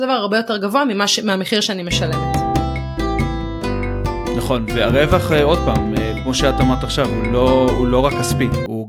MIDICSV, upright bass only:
0, 0, Header, 1, 2, 480
1, 0, Start_track
1, 0, Key_signature, 0, "major"
1, 0, Tempo, 426439
1, 2156, Time_signature, 4, 2, 24, 8
1, 9748, End_track
2, 0, Start_track
2, 0, Title_t, "Upright bass"
2, 0, Program_c, 0, 32
2, 2146, Note_on_c, 0, 36, 88
2, 2721, Note_off_c, 0, 36, 0
2, 2749, Note_on_c, 0, 36, 71
2, 2854, Note_off_c, 0, 36, 0
2, 2861, Note_on_c, 0, 36, 82
2, 3324, Note_off_c, 0, 36, 0
2, 3343, Note_on_c, 0, 33, 72
2, 3806, Note_off_c, 0, 33, 0
2, 3834, Note_on_c, 0, 32, 88
2, 4060, Note_off_c, 0, 32, 0
2, 4067, Note_on_c, 0, 31, 93
2, 4642, Note_off_c, 0, 31, 0
2, 4670, Note_on_c, 0, 31, 78
2, 4775, Note_off_c, 0, 31, 0
2, 4782, Note_on_c, 0, 31, 75
2, 5245, Note_off_c, 0, 31, 0
2, 5270, Note_on_c, 0, 29, 71
2, 5729, Note_off_c, 0, 29, 0
2, 5749, Note_on_c, 0, 43, 87
2, 5973, Note_off_c, 0, 43, 0
2, 5980, Note_on_c, 0, 36, 92
2, 6558, Note_off_c, 0, 36, 0
2, 6597, Note_on_c, 0, 36, 80
2, 6704, Note_off_c, 0, 36, 0
2, 6710, Note_on_c, 0, 36, 85
2, 7169, Note_off_c, 0, 36, 0
2, 7193, Note_on_c, 0, 33, 77
2, 7650, Note_off_c, 0, 33, 0
2, 7675, Note_on_c, 0, 32, 89
2, 7903, Note_off_c, 0, 32, 0
2, 7926, Note_on_c, 0, 31, 97
2, 8491, Note_off_c, 0, 31, 0
2, 8524, Note_on_c, 0, 31, 73
2, 8633, Note_off_c, 0, 31, 0
2, 8641, Note_on_c, 0, 31, 82
2, 9093, Note_off_c, 0, 31, 0
2, 9122, Note_on_c, 0, 29, 73
2, 9573, Note_off_c, 0, 29, 0
2, 9597, Note_on_c, 0, 35, 84
2, 9748, Note_off_c, 0, 35, 0
2, 9748, End_track
0, 0, End_of_file